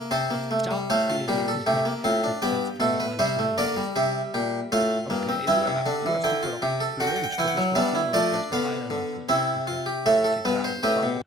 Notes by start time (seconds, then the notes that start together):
Already playing: A#3
0.11 C3 C4 C5 A5
0.30 A#3
0.51 A3
0.71 G3
0.90 A2 A3 C5 F5
1.10 F4
1.28 A#2 G3 G4
1.48 A4
1.66 C3 A3 G4
1.85 A#3
2.04 A2 C4 F4
2.24 D4
2.42 G2 B3 G4 G5
2.80 B2 A3 A4
3.00 B4
3.19 C3 G3 C5 E5
3.39 A3
3.58 D3 A#3 A#4 D5
3.77 G3
3.96 C3 G4 E5
4.34 A#2 G4
4.72 A2 A3 F4 F5
5.10 G2 A#3
5.29 C4
5.47 G2 C4 E4 E5
5.67 C3
5.86 D3 D4
6.06 E3
6.24 D3 E4 G5
6.43 F4
6.62 C3 G4
6.80 A4
7.00 D3 F#4 F#5
7.07 G5
7.16 F#5
7.24 G5
7.32 F#5
7.38 E3 E4 G5
7.48 F#5
7.57 F#3
7.75 G3 B3 D4 E5
7.95 E4
8.13 F3 A3 F4 D5
8.34 D4
8.52 D3 B3 F5
8.90 D3
9.29 C3 C4 E4 E5
9.67 F4
9.86 G4
10.06 A2 A3 A4 E5
10.24 A4
10.45 G2 B3 B4
10.64 C5
10.83 A2 C4 G4 B4
11.03 B2